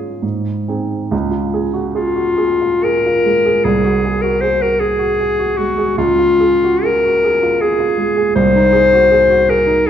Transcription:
Already playing: G#2 C#4 F4 G#4
0.22 G#2
0.68 C4 D#4 G#4
1.11 C#2
1.31 F4
1.54 G#4
1.74 F#4
1.95 F4 G#4
2.16 F#4
2.38 G#4
2.61 F4
2.84 G#4 A#4
3.06 F4
3.26 G#3
3.45 G#4
3.64 C2 G#4
3.84 F#4
4.05 G#4
4.22 F#4 A#4
4.41 G#4 C5
4.62 F#4 A#4
4.80 G#4
4.99 F#4
5.20 G#4
5.39 F#4
5.57 G#3 F#4
5.78 G#4
5.98 C#2 F4
6.19 F4
6.40 G#4
6.64 F#4
6.84 G#4 A#4
7.05 F#4
7.24 G#4
7.43 F4
7.61 G#4
7.80 F4
7.98 G#3
8.17 G#4
8.35 C2 C5
8.55 D#4
8.73 G#4
8.93 F#4
9.11 G#4
9.30 F#4
9.49 G#4 A#4
9.67 D#4

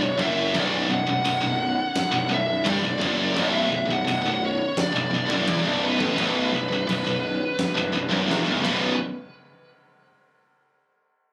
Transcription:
Already playing: D5
0.00 B0 B1 C#5
0.17 F#1 F#2 E5, kick
0.54 B0 B1, kick, crash
0.58 D5
0.89 B0 B1 F#5
1.07 B0 B1
1.24 B0 B1, crash
1.42 B0 B1
1.96 kick, snare, crash
2.11 B0 B1
2.29 B0 B1
2.33 E5
2.65 G1 G2, kick, crash
2.69 D5
2.81 B0 B1
2.98 F#2, kick
3.02 F#1 F#2
3.34 B0 B1, kick
3.38 E5, crash
3.68 B0 B1
3.72 B1
3.85 B0 B1
3.91 B1 F#5
4.04 B0 B1
4.08 crash
4.21 B1
4.25 B0 B1
4.45 C#5
4.77 D5, kick, snare, crash
4.92 B0 B1
4.96 B1
5.10 B0 B1
5.27 F#1 F#2, kick
5.32 F#2
5.44 E1 E2, kick
5.48 E2, crash
5.62 B0 B1
5.84 B4
5.98 A1 A2, kick
6.02 A2
6.15 B0 B1, kick, crash
6.20 B1
6.51 B0 B1
6.55 B1
6.68 B0 B1
6.72 B1
6.87 B0 B1, crash
7.04 B0 B1
7.59 kick, snare, crash
7.75 B0 B1
7.92 B0 B1
8.09 F#1 F#2
8.27 E1 E2, snare
8.45 B0 B1, high tom
8.63 B0 B1 F#2 B2 B4, kick, crash

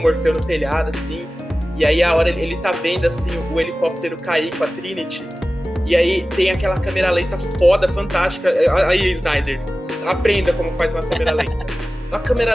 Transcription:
Already playing: C#3 A#3 C#4
0.05 A#1 C5, closed hi-hat
0.27 A4, closed hi-hat, open hi-hat
0.35 A1, kick, closed hi-hat
0.42 closed hi-hat
0.50 closed hi-hat
0.72 A#1 A#4, kick, closed hi-hat
0.94 C#4, snare, closed hi-hat
1.17 closed hi-hat
1.39 D#4, closed hi-hat
1.50 A#1, kick
1.61 F4, closed hi-hat
1.84 A#1 C5, kick, closed hi-hat
2.06 C2 A4 C#5, closed hi-hat
2.17 A#1, kick, closed hi-hat
2.29 closed hi-hat
2.51 A#4, closed hi-hat
2.73 A#4, snare, closed hi-hat
2.96 A#2, kick, closed hi-hat
3.18 A#1, kick, closed hi-hat
3.29 snare
3.41 A4, closed hi-hat
3.46 closed hi-hat
3.52 closed hi-hat
3.57 closed hi-hat
3.63 C5, closed hi-hat
3.85 A4, closed hi-hat, open hi-hat
3.91 closed hi-hat
3.96 closed hi-hat
4.02 closed hi-hat
4.08 closed hi-hat
4.13 closed hi-hat
4.19 closed hi-hat
4.25 closed hi-hat
4.30 A#4, closed hi-hat
4.52 C#4, snare, closed hi-hat
4.64 snare
4.75 closed hi-hat
4.97 D#4 D#5, closed hi-hat
5.20 F4 F5, closed hi-hat
5.25 closed hi-hat
5.31 closed hi-hat
5.37 closed hi-hat
5.42 F#1 F#3 C#4 A#4, kick, closed hi-hat
5.64 C#2 A4 C5, closed hi-hat
5.76 C#2, kick, closed hi-hat
5.87 closed hi-hat
6.09 A#4, closed hi-hat
6.32 A#4, snare, closed hi-hat
6.54 F#1, kick, closed hi-hat
6.76 F#2, kick, closed hi-hat
6.88 snare
6.99 A1 A4, closed hi-hat
7.04 closed hi-hat
7.10 F#2, closed hi-hat
7.16 closed hi-hat
7.21 F#1 A#4, closed hi-hat
7.43 A4, closed hi-hat, open hi-hat
7.51 F1, kick, closed hi-hat
7.59 closed hi-hat
7.66 closed hi-hat
7.88 F#1 A#4, kick, closed hi-hat
8.11 C#4, snare, closed hi-hat
8.33 closed hi-hat
8.56 D#4, closed hi-hat
8.67 F#1, kick
8.78 F4, closed hi-hat
9.00 D#1 D#3 D#4 F#4 A#4, kick, closed hi-hat
9.23 F1 A4 C5, closed hi-hat
9.34 D#1, kick, closed hi-hat
9.45 closed hi-hat
9.67 A#4, closed hi-hat
9.90 A#4, snare, closed hi-hat
10.12 D#2, kick, closed hi-hat
10.35 D#1, kick, closed hi-hat
10.46 snare
10.57 A4, closed hi-hat
10.63 closed hi-hat
10.68 closed hi-hat
10.74 closed hi-hat
10.79 D#1 A#4 C5, closed hi-hat
11.02 A4, closed hi-hat, open hi-hat
11.07 closed hi-hat
11.13 D#2, kick, closed hi-hat
11.19 closed hi-hat
11.24 closed hi-hat
11.30 closed hi-hat
11.35 closed hi-hat
11.41 closed hi-hat
11.46 D#1 A#4, kick, closed hi-hat
11.69 C#4, snare, closed hi-hat
11.80 snare
11.91 closed hi-hat
12.13 D#4 C#5, closed hi-hat
12.25 D#1, kick
12.36 F4 D#5, closed hi-hat
12.42 closed hi-hat
12.47 closed hi-hat

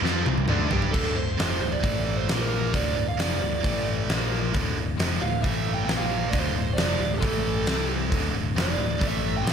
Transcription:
0.02 F2 F3 C4 F4, snare
0.26 C2 C3 G3, high tom
0.38 high tom
0.48 D2 D3 A3 D4, mid tom
0.70 G2 G3 D4 G4, floor tom
0.82 floor tom
0.92 D1 D2 A2 D3 A4, kick, crash
1.15 D1 D2 A2 C5
1.37 F1 F2 C3 F3, snare, open hi-hat
1.60 D1 D2 A2
1.72 D5
1.82 A1 A2 E3 A3 D5, kick, open hi-hat
2.17 C5
2.27 A#1 A#2 F3 A#3, snare, open hi-hat
2.41 A#4
2.72 D1 D2 A2 D3 D5, kick, open hi-hat
2.96 D1 D2 A2
3.08 F5
3.18 F1 F2 C3 F3 D5, snare, open hi-hat
3.42 D1 D2 A2
3.63 A1 A2 E3 A3, kick, open hi-hat
4.08 A#1 A#2 F3 A#3, snare, open hi-hat
4.53 D1 D2 A2 D3, kick, open hi-hat
4.76 D1 D2 A2
4.97 F1 F2 C3 F3, snare, open hi-hat
5.19 D1 D2 A2 F5
5.41 A1 A2 E3 A3 E5, kick, open hi-hat
5.46 E3
5.74 G5
5.85 A#1 A#2 F3 A#3 G5
5.89 snare, open hi-hat
5.97 F5
6.30 D1 D2 A2 D3 D5, kick, open hi-hat
6.39 C5
6.53 D1 D2 A2
6.74 F2 C3 F3 D5, open hi-hat
6.78 F1 F3, snare
6.85 D5
6.98 D1 D2 A2
7.02 D2
7.14 G4
7.19 A1 A2 E3 A3 A4, kick, open hi-hat
7.66 C2 C3 G3 C4, snare, open hi-hat
8.10 D1 D2 A2 D3, kick, open hi-hat
8.33 D1 D2 A2
8.55 F1 F2 C3 F3, snare, open hi-hat
8.62 D5
8.77 D1 D2 A2
8.98 A1 A2 E3 A3, kick, open hi-hat
9.07 E5
9.37 G5
9.43 A#1 A#2 F3 A#3
9.47 snare, open hi-hat

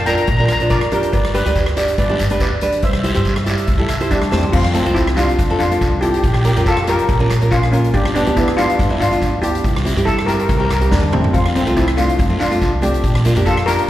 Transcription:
Already playing: F2
0.06 D4 F4 A#4 G5 A#5, closed hi-hat, short guiro
0.15 A#5, closed hi-hat
0.22 A#5
0.27 A#1 A#5, kick, closed hi-hat, long guiro
0.37 D4 F4 A#4 A#5
0.45 A#5, cross-stick, closed hi-hat
0.49 A#1 A#5, short guiro
0.59 D4 F4 C5 A#5, closed hi-hat
0.70 F2 A#4 D5, kick, closed hi-hat, short guiro
0.81 cross-stick
0.91 D4 F4 G4 A#4, closed hi-hat
1.03 closed hi-hat
1.13 G1 B4 D5, kick, closed hi-hat, long guiro
1.25 cross-stick
1.34 D4 G4 B4, closed hi-hat
1.45 D2 D4 G4 B4, closed hi-hat
1.55 kick, closed hi-hat, short guiro
1.66 cross-stick
1.76 D4 G4 D5, closed hi-hat, short guiro
1.88 closed hi-hat
1.98 G1 B4 D5, kick, closed hi-hat, long guiro
2.09 D4 G4 D5
2.19 G1, closed hi-hat, short guiro
2.30 D4 G4 B4, closed hi-hat
2.40 D2 B4 D5, kick, closed hi-hat, short guiro
2.61 D4 G4 B4, closed hi-hat
2.72 closed hi-hat
2.82 C2 C5 E5, kick, closed hi-hat, long guiro
2.91 E5, cross-stick
3.00 E4 E5
3.04 G4 C5 E5, closed hi-hat
3.14 G2 E4 G4 C5 E5, closed hi-hat
3.22 E5, kick, closed hi-hat
3.26 E5, short guiro
3.36 E5, cross-stick
3.44 E4 G4 D5 E5, closed hi-hat, short guiro
3.51 E5
3.58 E5, closed hi-hat
3.67 C2 E5, kick, closed hi-hat, long guiro
3.75 E4 G4 E5
3.79 A4 E5
3.89 C2 E5, cross-stick, closed hi-hat, short guiro
3.97 E4 G4 E5, closed hi-hat
4.01 C5
4.11 D2 G3 D4, kick, closed hi-hat, short guiro
4.22 cross-stick
4.31 E2 A3 C4 E4 G4 C5, snare
4.43 floor tom
4.52 F2 C4 F4, kick, crash, long guiro
4.64 cross-stick
4.73 A3 C4 F4 A4, closed hi-hat
4.85 C2 C4 F4 C5, closed hi-hat
4.94 C4 E4, kick, closed hi-hat, short guiro
5.07 cross-stick
5.16 C4 D4 F4 G4, closed hi-hat, short guiro
5.29 closed hi-hat
5.39 F2, kick, closed hi-hat, long guiro
5.50 C4 F4 A4
5.59 F2 D4 F4, closed hi-hat, short guiro
5.71 C4 F4 A4, closed hi-hat
5.81 C2, kick, closed hi-hat, short guiro
6.01 C4 E4 F4 G4 A4, closed hi-hat
6.10 G4
6.14 G4, closed hi-hat
6.24 A#1 G4, kick, closed hi-hat, long guiro
6.33 G4, cross-stick
6.41 C#4 F4 G4, closed hi-hat
6.45 G4 A#4
6.56 F2 C#4 F4 G4 A#4, closed hi-hat
6.66 F4 A4, kick, closed hi-hat, short guiro
6.77 cross-stick
6.87 C#4 F4 G4 A#4, closed hi-hat, short guiro
6.99 closed hi-hat
7.09 A#1, kick, closed hi-hat, long guiro
7.20 C#4 F4 A#4
7.30 A#1, cross-stick, closed hi-hat, short guiro
7.41 C#4 F4 A#4, closed hi-hat
7.51 A#1 C#4 F4, kick, closed hi-hat, short guiro
7.63 cross-stick
7.71 A#3 C#4 F4 A#4, closed hi-hat
7.84 closed hi-hat
7.94 G1 D4 G4, kick, closed hi-hat, long guiro
8.05 cross-stick
8.14 B3 D4 G4, closed hi-hat
8.27 D2 B3 D4 G4, closed hi-hat
8.37 B3 E4, kick, closed hi-hat, short guiro
8.48 cross-stick
8.57 B3 D4 F4 G4, closed hi-hat, short guiro
8.70 closed hi-hat
8.79 G1, kick, closed hi-hat, long guiro
8.90 B3 D4 E4
9.00 G1 D4 F4, closed hi-hat, short guiro
9.11 B3 D4 F4, closed hi-hat
9.22 D2, kick, closed hi-hat, short guiro
9.42 B3 D4 E4 G4, closed hi-hat
9.55 closed hi-hat
9.64 C2, kick, closed hi-hat, long guiro
9.76 cross-stick
9.85 C4 E4 G4, closed hi-hat
9.96 G2 C4 E4 G4, closed hi-hat
10.05 E4 A4, kick, closed hi-hat, short guiro
10.19 cross-stick
10.26 C4 E4 G4 A#4, closed hi-hat, short guiro
10.34 A#4
10.39 A#4, closed hi-hat
10.49 C2 A#4, kick, closed hi-hat, long guiro
10.57 C4 E4 G4 A#4
10.65 A#4
10.70 C2 A#4, cross-stick, closed hi-hat, short guiro
10.81 C4 E4 G4 A#4, closed hi-hat
10.91 E2 G3 D4, kick, snare, short guiro
11.03 high tom
11.12 A3 C4 E4 G4, mid tom
11.24 floor tom
11.33 F2 C4 F4, kick, closed hi-hat, long guiro
11.46 cross-stick
11.55 A3 C4 F4, closed hi-hat
11.66 C2 A3 C4 F4, closed hi-hat
11.77 C4 E4, kick, closed hi-hat, short guiro
11.88 cross-stick
11.97 A3 C4 D4 F4, closed hi-hat, short guiro
12.09 closed hi-hat
12.19 F2, kick, closed hi-hat, long guiro
12.29 A3 C4 F4
12.40 F2 D4 F4, closed hi-hat, short guiro
12.50 A3 C4 F4, closed hi-hat
12.61 C2, kick, closed hi-hat, short guiro
12.82 A3 C4 D4 G4, closed hi-hat
12.94 closed hi-hat
13.04 A#1, kick, closed hi-hat, long guiro
13.15 cross-stick
13.25 A#3 D4 F4, closed hi-hat
13.36 F2 A#3 D4 G4, closed hi-hat
13.46 F4 A4, kick, closed hi-hat, short guiro
13.57 cross-stick
13.66 A#3 D4 F4 G4 A#4, closed hi-hat, short guiro
13.78 closed hi-hat

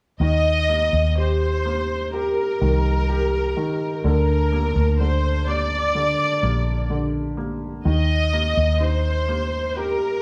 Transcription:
0.20 D#2 D#3 D#5
0.69 A#3
0.93 D#2
1.17 G4 C5
1.65 A#3
2.13 G4 A#4
2.61 C2 D#3
3.09 G4
3.57 D#3
4.04 D2 D3 A#4
4.52 A#3
4.76 D2
5.00 D3 C5
5.47 A#3 D5
5.95 D3
6.42 A#1 A#3
6.90 D3
7.37 A#3
7.85 D#2 D#3 D#5
8.33 A#3
8.57 D#2
8.80 D#4 C5
9.28 A#3
9.76 G4 A#4

